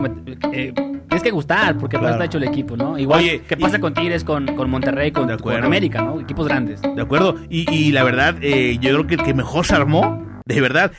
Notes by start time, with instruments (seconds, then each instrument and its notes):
Already playing: clean electric guitar E4
0.09 upright bass E2
0.44 clean electric guitar D4
0.59 upright bass E2
0.77 clean electric guitar C#4
0.93 upright bass E2
1.09 upright bass D2, clean electric guitar E4
1.60 upright bass A1, clean electric guitar D4
1.95 clean electric guitar E4
2.11 upright bass G1
2.47 clean electric guitar D4
2.62 upright bass G1
2.80 clean electric guitar C#4
2.96 upright bass C#2
3.13 upright bass D2, clean electric guitar E4
3.63 upright bass A1, clean electric guitar D4
3.97 clean electric guitar E4
4.14 upright bass E2
4.48 clean electric guitar D4
4.64 upright bass E2
4.83 clean electric guitar C#4
4.98 upright bass E2
5.15 upright bass D2, clean electric guitar E4
5.65 upright bass A1, clean electric guitar D4
5.99 clean electric guitar E4
6.15 upright bass G1
6.50 clean electric guitar D4
6.66 upright bass G1
6.84 clean electric guitar C#4
6.99 upright bass C#2
7.16 upright bass D2, clean electric guitar E4
7.68 upright bass A1, clean electric guitar D4
8.01 clean electric guitar E4
8.18 upright bass E2
8.53 clean electric guitar D4
8.69 upright bass E2
8.85 clean electric guitar C#4
9.02 upright bass E2
9.19 upright bass D2, clean electric guitar E4
9.69 upright bass A1, clean electric guitar D4
10.03 clean electric guitar E4
10.20 upright bass G1